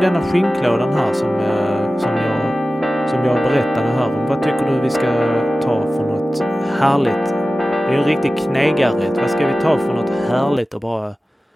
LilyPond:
\new Staff \with { instrumentName = "Tine electric piano" } { \time 4/4 \key c \minor \tempo 4 = 113 << { r1 | r1 | r1 | r1 |
r4. f''8 d''4 c''8 bes'8 | } \\ { <f g c' d' g'>8 r16 <f g c' d' g'>8. r16 <f g c' d' g'>8. r16 <f g c' d' g'>8. r16 <f g c' d' g'>16 | <ees bes c' d' g'>8. r8 <ees bes c' d' g'>8. r16 <ees bes c' d' g'>16 <ees bes c' d' g'>4~ <ees bes c' d' g'>16 r16 | r16 <ees bes c' d' g'>8. r16 <ees bes c' d' g'>16 r16 <ees bes c' d' g'>4~ <ees bes c' d' g'>16 r4 | <f g bes d' g'>8. r8 <f g bes d' g'>8. r16 <f g bes d' g'>16 <f g bes d' g'>4~ <f g bes d' g'>16 r16 |
r16 <f g bes d' f'>8. r16 <f g bes d' g'>16 r16 <f g aes bes d' g'>4~ <f g aes bes d' g'>16 r4 | } >> }